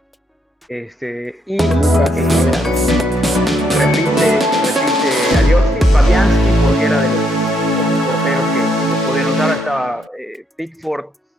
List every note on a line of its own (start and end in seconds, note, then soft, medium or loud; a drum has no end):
1.59 1.80 E2 medium
1.59 1.91 E3 medium
1.59 2.52 E3 medium
1.59 1.78 G#3 medium
1.59 1.92 B3 medium
1.59 1.78 B3 medium
1.59 2.52 E4 medium
1.59 1.78 E4 medium
1.59 1.92 E4 medium
1.59 2.52 G#4 medium
1.59 1.92 G#4 medium
1.59 2.52 B4 medium
1.59 1.78 B4 medium
1.59 1.92 B4 medium
1.59 1.78 E5 loud
1.59 kick loud
1.59 snare soft
1.59 closed hi-hat medium
1.59 riser medium
1.71 cross-stick medium
1.71 closed hi-hat soft
1.83 2.16 E2 loud
1.83 2.15 G#3 medium
1.83 2.15 B3 medium
1.83 2.15 E4 medium
1.83 2.15 B4 medium
1.83 2.15 E5 medium
1.83 open hi-hat loud
1.94 2.27 E3 medium
1.94 2.27 B3 medium
1.94 2.27 E4 medium
1.94 2.27 G#4 medium
1.94 2.27 B4 medium
1.94 closed hi-hat medium
2.06 kick loud
2.06 closed hi-hat medium
2.18 2.51 E2 loud
2.18 2.48 G#3 medium
2.18 2.48 B3 medium
2.18 2.48 E4 medium
2.18 2.48 B4 medium
2.18 2.48 D5 loud
2.18 closed hi-hat soft
2.29 2.43 B2 medium
2.29 2.43 B3 medium
2.29 2.43 E4 medium
2.29 2.43 G#4 medium
2.29 2.43 B4 medium
2.29 snare medium
2.29 open hi-hat loud
2.41 closed hi-hat medium
2.53 2.86 B1 loud
2.53 2.72 F#3 medium
2.53 2.72 B3 medium
2.53 3.46 B3 medium
2.53 2.72 D4 medium
2.53 3.46 D4 medium
2.53 4.39 F#4 medium
2.53 2.72 B4 medium
2.53 2.72 D5 medium
2.53 kick loud
2.53 snare medium
2.53 closed hi-hat medium
2.64 2.97 B2 medium
2.64 2.97 B3 medium
2.64 2.97 D4 medium
2.64 2.97 F#4 medium
2.64 2.97 B4 medium
2.64 2.81 C#5 medium
2.64 cross-stick medium
2.64 closed hi-hat soft
2.77 open hi-hat loud
2.88 3.33 B1 loud
2.88 3.18 F#3 medium
2.88 3.18 B3 medium
2.88 3.18 D4 medium
2.88 3.05 B4 medium
2.88 3.18 B4 medium
2.88 3.18 D5 loud
2.88 snare medium
2.88 closed hi-hat medium
2.99 3.13 B2 medium
2.99 3.13 B3 medium
2.99 3.13 D4 medium
2.99 3.13 F#4 medium
2.99 3.14 B4 medium
2.99 kick loud
2.99 closed hi-hat medium
3.12 closed hi-hat soft
3.23 3.37 B3 medium
3.23 3.37 D4 medium
3.23 3.37 F#4 medium
3.23 3.37 C#5 medium
3.23 snare medium
3.23 open hi-hat loud
3.35 3.44 B1 loud
3.35 3.44 F#3 medium
3.35 3.44 B3 medium
3.35 3.44 D4 medium
3.35 3.44 B4 medium
3.35 3.44 D5 medium
3.35 closed hi-hat medium
3.46 3.68 D2 medium
3.46 3.79 D3 medium
3.46 4.40 D3 medium
3.46 3.65 F#3 loud
3.46 3.79 A3 medium
3.46 3.65 A3 medium
3.46 3.65 D4 medium
3.46 3.79 D4 medium
3.46 4.40 D4 medium
3.46 3.79 F#4 medium
3.46 3.65 A4 medium
3.46 4.40 A4 medium
3.46 3.79 A4 medium
3.46 3.66 D5 loud
3.46 kick loud
3.46 snare medium
3.46 closed hi-hat medium
3.59 closed hi-hat soft
3.70 4.03 D2 medium
3.70 4.03 F#3 medium
3.70 4.03 A3 medium
3.70 4.03 D4 medium
3.70 4.03 A4 medium
3.70 4.03 D5 medium
3.70 snare medium
3.70 open hi-hat loud
3.82 4.14 D3 medium
3.82 4.14 A3 medium
3.82 4.14 D4 medium
3.82 4.15 F#4 medium
3.82 4.15 A4 medium
3.82 3.98 C#5 medium
3.82 closed hi-hat medium
3.94 kick loud
3.94 snare medium
3.94 closed hi-hat medium
4.05 4.38 D2 loud
4.05 4.35 F#3 medium
4.05 4.35 A3 medium
4.05 4.35 D4 medium
4.05 4.35 A4 medium
4.05 4.35 B4 loud
4.05 closed hi-hat soft
4.17 4.30 A2 medium
4.17 4.30 A3 medium
4.17 4.31 D4 medium
4.17 4.31 F#4 medium
4.17 4.31 A4 medium
4.17 4.34 E5 medium
4.17 snare medium
4.17 open hi-hat loud
4.29 closed hi-hat medium
4.41 4.73 A1 loud
4.41 4.59 E3 medium
4.41 5.33 A3 medium
4.41 4.59 A3 medium
4.41 4.59 C#4 medium
4.41 5.33 C#4 medium
4.41 5.33 E4 medium
4.41 4.59 A4 medium
4.41 4.59 C#5 medium
4.41 4.57 A5 medium
4.41 kick loud
4.41 snare loud
4.41 closed hi-hat medium
4.52 4.84 A2 medium
4.52 4.84 A3 medium
4.52 4.85 C#4 medium
4.52 4.85 E4 medium
4.52 4.85 A4 medium
4.52 snare medium
4.52 closed hi-hat soft
4.64 snare loud
4.64 open hi-hat loud
4.76 5.20 A1 loud
4.76 5.06 E3 medium
4.76 5.06 A3 medium
4.76 5.06 C#4 medium
4.76 5.06 A4 medium
4.76 5.06 C#5 loud
4.76 4.83 A5 medium
4.76 snare medium
4.76 closed hi-hat medium
4.87 5.01 A2 medium
4.87 5.01 A3 medium
4.87 5.01 C#4 medium
4.87 5.01 E4 medium
4.87 5.01 A4 loud
4.87 4.95 A5 medium
4.87 kick loud
4.87 snare loud
4.87 closed hi-hat medium
4.93 snare medium
4.99 snare medium
4.99 closed hi-hat soft
5.05 snare medium
5.10 5.24 A2 medium
5.10 5.24 A3 medium
5.10 5.24 C#4 medium
5.10 5.24 E4 medium
5.10 5.25 B4 medium
5.10 snare loud
5.10 open hi-hat loud
5.17 snare medium
5.23 5.32 A1 loud
5.23 5.32 E3 medium
5.23 5.32 A3 medium
5.23 5.32 C#4 medium
5.23 5.32 A4 medium
5.23 5.32 C#5 medium
5.23 snare loud
5.23 closed hi-hat medium
5.29 snare loud
5.33 5.47 A1 loud
5.33 9.04 A2 medium
5.33 5.47 E3 medium
5.33 5.46 A3 medium
5.33 5.47 A3 medium
5.33 9.04 A3 medium
5.33 5.47 C#4 medium
5.33 9.04 C#4 medium
5.33 9.04 E4 medium
5.33 5.48 E4 medium
5.33 5.47 A4 medium
5.33 5.48 A4 medium
5.33 5.47 C#5 medium
5.33 kick loud
5.33 snare medium
5.79 6.71 A1 loud
5.79 9.51 E3 medium
5.79 9.49 A3 medium
5.79 9.51 A3 medium
5.79 9.51 C#4 medium
5.79 9.52 E4 medium
5.79 9.51 A4 medium
5.79 9.53 A4 loud
5.79 9.51 C#5 medium
5.79 9.51 C#5 loud
5.79 kick loud
5.79 crash medium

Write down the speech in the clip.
Este, y Lucas eh, Fabianski. Repite, repite Alioski. Fabianski, porque era de los pocos porteros que, se podían usar. Estaba eh, Pickford,